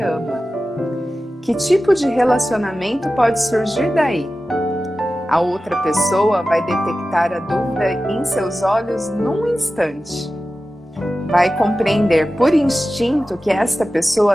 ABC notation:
X:1
M:6/8
L:1/16
Q:3/8=78
K:Ddor
V:1 name="Grand piano"
[Af]2 [Ge]2 [Fd]2 [Ec]6 | [Fd]4 [Af]2 [da]6 | [Bg]2 [Af]2 [Ge]2 [Fd]6 | [K:G] [Af]4 [ca]6 [fd']2 |
[db]4 [ec']2 [gd']6 | [cg]2 [Af]2 [Ge]2 [Fd]4 [Ec]2 | [DA]8- [DA]2 z2 | B2 d f g2 e4 d2 |
c8- c2 z2 |]
V:2 name="Grand piano"
[B,,G,DG]6 [C,E,G]6 | [D,,A,D]6 [D,,A,DF]6 | [^C,,A,E]6 [D,,A,=C]6 | [K:G] [F,,A,CD]12 |
[G,,G,B,D]6 [G,,G,B,D]6 | [C,,G,CE]12 | [D,,G,A,]6 [D,,F,A,D]6 | [G,,,G,,G,B,D]6 [G,,,G,,E,A,^C]6 |
[G,,,G,,]6 [F,A,D]6 |]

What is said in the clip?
ama. Que tipo de relacionamento pode surgir daí? A outra pessoa vai detectar a dúvida em seus olhos num instante. Vai compreender por instinto que esta pessoa